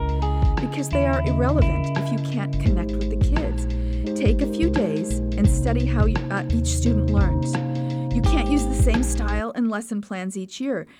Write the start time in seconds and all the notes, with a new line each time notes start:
Already playing: C#2 C#3 C#4 E4 A#4 D#5
0.09 closed hi-hat
0.22 G#4, closed hi-hat
0.42 kick, closed hi-hat
0.57 cross-stick, closed hi-hat
0.78 closed hi-hat
0.91 D#2 E4, closed hi-hat
1.13 closed hi-hat
1.24 C#3 C#4 E4 D#5, closed hi-hat
1.49 closed hi-hat
1.59 C#3 C#4 E4, kick, closed hi-hat
1.63 E4 A#4
1.84 closed hi-hat
1.95 cross-stick, closed hi-hat
2.18 closed hi-hat
2.32 closed hi-hat
2.53 G1, closed hi-hat
2.64 G#1 G#3 D#4 G4 C5, kick, closed hi-hat
2.89 closed hi-hat
3.01 closed hi-hat
3.21 A#1, kick, closed hi-hat
3.36 cross-stick, closed hi-hat
3.58 closed hi-hat
3.70 closed hi-hat
3.93 closed hi-hat
4.04 G#3 D#4 G4 C5, closed hi-hat
4.26 kick, closed hi-hat
4.41 G#3 D#4 G4 A#4, closed hi-hat
4.50 C5
4.62 C2, closed hi-hat
4.74 cross-stick, closed hi-hat
4.96 closed hi-hat
5.10 A#1, closed hi-hat
5.32 closed hi-hat
5.44 C2 C3 A#3 D#4 C5, kick, closed hi-hat
5.67 closed hi-hat
5.80 closed hi-hat
6.00 kick, closed hi-hat
6.15 cross-stick, closed hi-hat
6.37 cross-stick, closed hi-hat
6.49 D#2, closed hi-hat
6.72 closed hi-hat
6.83 C3 A#3 D#4 C5, closed hi-hat
7.08 closed hi-hat
7.17 C3 A#3 A#5, kick, closed hi-hat
7.21 C#4 C5
7.28 D#4
7.42 closed hi-hat
7.53 F5, cross-stick, closed hi-hat
7.75 closed hi-hat
7.90 closed hi-hat
8.11 G1, closed hi-hat
8.23 G#1 G#3 D#4 G4 C5, kick, closed hi-hat
8.46 closed hi-hat
8.59 closed hi-hat
8.79 A#1, kick, closed hi-hat
8.94 cross-stick, closed hi-hat
9.15 closed hi-hat
9.28 closed hi-hat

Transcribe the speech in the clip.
because they are irrelevant if you can't connect with the kids. Take a few days and study how uh, each student learns. You can't use the same style and lesson plans each year.